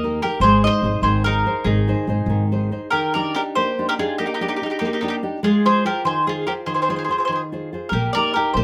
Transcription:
Already playing: D#2 A#3 A#4 D#5
0.03 D#4 G4 A#4
0.22 D#4 G4 A#4
0.40 G#1 G#3 G#4 C5
0.64 D#4 G#4 C5 D#5
0.82 G#1 D#4 G#4 C5
1.02 G#1 D#3 G#4 C5
1.24 D#4 G#4 A#4 C5
1.46 D#4 G#4 C5
1.64 G#1 D#3 D#4 G#4
1.88 D#4 G#4 C5
2.07 G#1 D#4 G#4 C5
2.26 G#1 D#3
2.52 D#4 G#4 C5
2.71 D#4 G#4 C5
2.91 D#3 G4 A#4
3.14 D4 D#4 G4 A#4 D5
3.35 D4 D#4 G4 A#4
3.55 A#3 G4 C5
3.79 D4 D#4 G4
3.89 G4 A#4
3.99 D4 D#4 F4 G4 G#4
4.18 A#3 D#4 G4
4.26 D#4 G4
4.34 D#4 G4
4.41 D4 D#4 G4
4.48 D#4 G4
4.56 D#4 G4
4.62 D4 D#4 G4
4.66 G4
4.70 D#4 G4
4.79 A#3 D#4 G4
4.85 D#4 G4
4.93 D#4 G4
5.01 D4 D#4 G4
5.08 D#4 G4
5.23 D4 D#4 G4
5.43 G#3 F4 G#4
5.65 F4 G#4 C5
5.85 F4 G4 G#4 A#4 C5
6.05 D#3 G#4 C5
6.26 F4 G#4 C5
6.46 F4 G4 G#4 A#4 C5
6.66 D#3 G#4 C5
6.74 G#4 C5
6.82 G#4 C5
6.89 F4 G#4 C5
6.96 G#4 C5
7.04 G#4 C5
7.09 F4 G#4 C5
7.18 G#4 C5
7.25 D#3 G#4 C5
7.32 G#4 C5
7.52 F4 G#4 C5
7.73 F4 G#4 C5
7.89 A#1 G4 A#4
7.94 A#3
8.13 D#4 G4 A#4 D5
8.34 D#4 G4 A#4
8.54 A#1 A#3 G4 C5

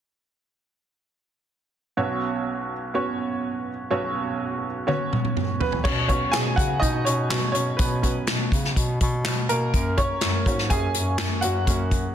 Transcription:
1.97 B1 B2 B3 C#4 F#4 C#5
2.94 B3 C#4 F#4 C#5
3.90 B1 B2 B3 C#4 F#4 C#5
4.87 B3 C#4 F#4 C#5, high tom
5.13 mid tom
5.25 mid tom
5.37 mid tom
5.60 B3 B4, floor tom
5.72 floor tom
5.84 B2 C#4 C#5, kick, crash
6.08 F#3 B3 C#4 C#5, kick, closed hi-hat
6.32 B2 G#4 G#5, snare, clap, closed hi-hat
6.56 C#3 F#4 F#5, kick, closed hi-hat
6.80 B2 D#4 D#5, kick, closed hi-hat
7.05 B2 C#4 C#5, closed hi-hat
7.29 B2 F#3 B3 C#4, snare, clap, closed hi-hat
7.52 B2 C#4 C#5, closed hi-hat
7.77 B2 B3 B4, kick, closed hi-hat
8.02 F#3 B3 C#4, kick, closed hi-hat
8.27 B2, snare, clap, closed hi-hat
8.52 C#3, kick, closed hi-hat
8.65 snare
8.76 B2, kick, closed hi-hat
9.01 B2, kick, closed hi-hat
9.25 B2, snare, clap, closed hi-hat
9.49 B2 A#3 A#4, closed hi-hat
9.74 F#2, kick, closed hi-hat
9.98 C#4 C#5, kick, closed hi-hat
10.21 F#2, snare, clap, closed hi-hat
10.46 G#2 F#3 A#3 C#4 C#5, kick, closed hi-hat
10.58 snare
10.70 F#2 G#4 G#5, kick, closed hi-hat
10.94 F#2, closed hi-hat
11.18 F#2, snare, clap, closed hi-hat
11.41 F#2 F#3 A#3 C#4 F#4 F#5, closed hi-hat
11.65 F#2 F#3 A#3 C#4, kick, closed hi-hat
11.91 kick, closed hi-hat

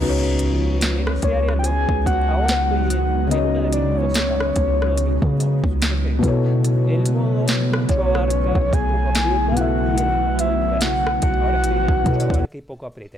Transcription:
Already playing: C#3 F#3 G#3 B3 D#4, impact
0.00 C#2 D#4 F#4 B4
0.09 C#5
0.39 closed hi-hat
0.81 snare, closed hi-hat
1.07 cross-stick
1.22 C#2 C#5, kick, closed hi-hat
1.49 cross-stick
1.59 G5
1.64 G#5, closed hi-hat
1.89 C#2, kick
2.06 C#2 F#5, kick, closed hi-hat
2.48 snare, closed hi-hat
2.90 F#5, closed hi-hat
3.27 C#3 B3
3.31 D#4 F#4 D#5, closed hi-hat
3.36 C#5
3.73 D5, closed hi-hat
3.97 C#5
4.14 snare, closed hi-hat
4.40 cross-stick
4.56 C#2, kick, closed hi-hat
4.82 cross-stick
4.97 closed hi-hat
5.22 C#3, kick
5.40 closed hi-hat
5.64 C#2, kick
5.82 snare, closed hi-hat
6.19 B2 B3
6.23 B2 A3 B3 E4 A4, kick, closed hi-hat
6.28 C#5
6.64 closed hi-hat
7.06 closed hi-hat
7.48 snare, closed hi-hat
7.74 cross-stick
7.89 B1 C#5, kick, closed hi-hat
8.15 cross-stick
8.30 closed hi-hat
8.55 B1, kick
8.73 B1 G#5, kick, closed hi-hat
9.15 snare, closed hi-hat
9.52 B2 B3
9.56 C#4 E4 A4 F#5, closed hi-hat
9.61 E5
9.98 F#5, closed hi-hat
10.39 E5, closed hi-hat
10.81 F#5, snare, closed hi-hat
11.07 cross-stick
11.22 B1 F#5, kick, closed hi-hat
11.64 A1, closed hi-hat
11.88 B1, kick
12.04 B2 B3 E4 A4, kick, closed hi-hat
12.08 B4
12.15 C#5
12.20 closed hi-hat
12.30 D#2, kick, closed hi-hat

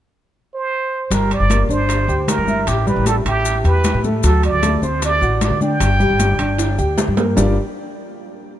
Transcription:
0.54 C5
1.10 G1 G3 G4 A#4, high bongo, high conga, high timbale, maracas
1.31 D5, high conga, high timbale, maracas
1.40 G1
1.50 A#3 A#4, high bongo, high conga, high timbale, maracas
1.69 G1 D4 C5 D5, high conga, maracas
1.89 high bongo, high conga, high timbale, maracas
2.08 D2 G4 G5, high conga, maracas
2.28 A#4, high bongo, low bongo, high conga, high timbale, low timbale, maracas
2.38 G1
2.47 E4 E5, high conga, maracas
2.67 A1 G4, high bongo, high conga, high timbale, maracas
2.86 G3 G4 B4, high bongo, high conga, maracas
2.96 A1
3.06 A4, high bongo, high conga, high timbale, maracas
3.25 A1 E4 G4 E5, high bongo, high conga, high timbale, maracas
3.45 high bongo, high conga, maracas
3.64 E2 G4 B4 G5, high conga, high timbale, maracas
3.84 high bongo, low bongo, high conga, high timbale, maracas
3.94 A2
4.04 A3 A4, high bongo, high conga, maracas
4.23 D2 F#3 F#4 A4, high bongo, high conga, high timbale, maracas
4.43 D5, high conga, high timbale, maracas
4.53 D2
4.63 A3 A4, high bongo, high conga, high timbale, maracas
4.82 D2 C4 C5, high conga, maracas
5.02 D5, high bongo, high conga, high timbale, maracas
5.21 A1 F#4 F#5, high conga, maracas
5.41 D5, high bongo, low bongo, high conga, high timbale, maracas
5.50 D3
5.61 D4 D5 G5, high conga, maracas
5.80 G1, high bongo, high timbale, maracas
6.00 G3 G4, high bongo, high conga, maracas
6.10 G1
6.20 high bongo, high conga, high timbale, maracas
6.39 G1 D4 D5, high bongo, high conga, high timbale, maracas
6.58 high bongo, high conga, high timbale, maracas
6.78 D2 G4 G5, high conga, maracas
6.98 high bongo, low bongo, high conga, low timbale, maracas
7.08 G2
7.17 A#3 A#4, high bongo, high conga, low timbale, maracas
7.36 G1 G3 D4 F4 G4 A#4 D5, low bongo, low conga, low timbale, maracas

